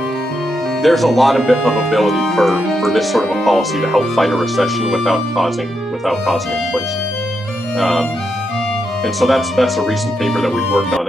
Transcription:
Already playing: cello C3, viola G4, violin D#5 C6
0.15 violin A#5
0.30 cello D3, viola F4, violin C6
0.49 violin A#5
0.64 cello C3, viola G4
0.82 viola D#4
0.97 cello A#2, viola F4
1.16 viola G4
1.29 cello C3, viola G#4, violin F5 G#5
1.47 cello D3
1.64 cello D#3
1.97 cello G3, viola D#4, violin G5 C6
2.30 cello F3, viola F4, violin A#5
2.49 violin G#5
2.63 cello G3, viola D#4, violin D#5 G5
2.98 viola D4
3.31 cello G#3, viola D#4, violin C5 C6
3.50 viola F4
3.66 cello D#3, viola G4
4.01 cello A#2, viola F4, violin D5 D6
4.08 violin D#6
4.15 viola D#4, violin D6
4.36 viola F4
4.54 viola G4
4.71 viola F4
5.07 viola D#4
5.24 viola D4
5.42 viola F4
5.59 viola G4
5.77 viola G#4
5.94 viola A#4
6.10 cello G2, violin D#5 D#6
6.44 cello D#2, violin F5 G6
6.62 cello F2
6.79 cello G2, violin D#5
7.13 cello G#2, violin C5
7.47 cello A#2, violin D5 F6
7.65 violin D#5
7.82 violin F5
8.16 cello G2, violin G5 D#6
8.34 cello G#2
8.50 cello A#2, violin F5 D6
8.67 cello G#2
8.84 cello G2, violin D#5 C6
9.18 cello F2, violin D5
9.51 cello G2, violin D#5 A#5
9.85 cello G#2
10.02 cello A#2
10.18 cello A#2, viola D4, violin D5 A#5
10.52 cello G2, violin A#4 C6
10.70 violin C5
10.86 cello F2, violin D5 A#5

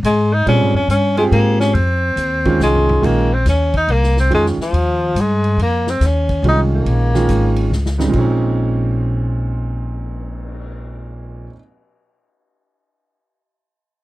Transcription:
0.03 upright bass G#2, tenor saxophone G#3, hi-hat pedal, ride
0.33 tenor saxophone D#4
0.46 upright bass A#2, grand piano G3 C4 F4 G#4, tenor saxophone C#4, ride
0.60 upright bass G#2
0.73 upright bass F2, tenor saxophone C#4
0.88 upright bass G2, tenor saxophone C#4, hi-hat pedal, ride
1.17 tenor saxophone G#3, grand piano C4 F4 G4 G#4, ride
1.31 upright bass G#2, tenor saxophone A#3, ride
1.60 tenor saxophone C#4, snare
1.74 upright bass F2, tenor saxophone C4, ride
2.16 upright bass D#2, hi-hat pedal, ride
2.45 grand piano D#3 G#3 C#4 F4, kick, ride
2.59 upright bass C2, tenor saxophone G#3, snare, hi-hat pedal
2.75 floor tom
2.89 floor tom
3.01 upright bass A#1, grand piano D#3 G#3 C#4 F4, tenor saxophone A#3, kick, crash
3.33 tenor saxophone C4
3.45 upright bass D#2, tenor saxophone C#4, snare, hi-hat pedal, ride
3.74 tenor saxophone D#4, kick, ride
3.88 upright bass C2, tenor saxophone A#3, ride
4.03 snare
4.17 tenor saxophone C4, snare
4.30 upright bass F2, grand piano D#3 G#3 C#4 F4, ride
4.34 tenor saxophone G#3
4.46 snare
4.57 muted upright bass stroke, snare
4.62 tenor saxophone F3
4.73 upright bass D#2, ride
5.15 upright bass G2, hi-hat pedal, ride
5.20 tenor saxophone G#3
5.44 ride
5.57 upright bass F2, ride
5.62 tenor saxophone A#3
5.87 tenor saxophone C4, snare
6.00 upright bass D#2, snare, hi-hat pedal, ride
6.06 tenor saxophone C#4
6.29 kick, ride
6.42 upright bass C2, grand piano D#3 G#3 C#4 F4, ride
6.48 tenor saxophone D#4
6.75 tenor saxophone A#3
6.86 upright bass A#1, ride
7.14 grand piano D#3 G#3 C#4 F4, snare
7.27 upright bass G#1, hi-hat pedal, ride
7.56 ride
7.70 upright bass C#2, snare
7.86 snare
7.98 grand piano G#2 C#3 G3 C4 D#4, snare
8.09 grand piano A#2 F3
8.13 upright bass A#1, grand piano G#3 C4, kick, crash
8.18 grand piano C#4 D#4
8.42 cymbal swell

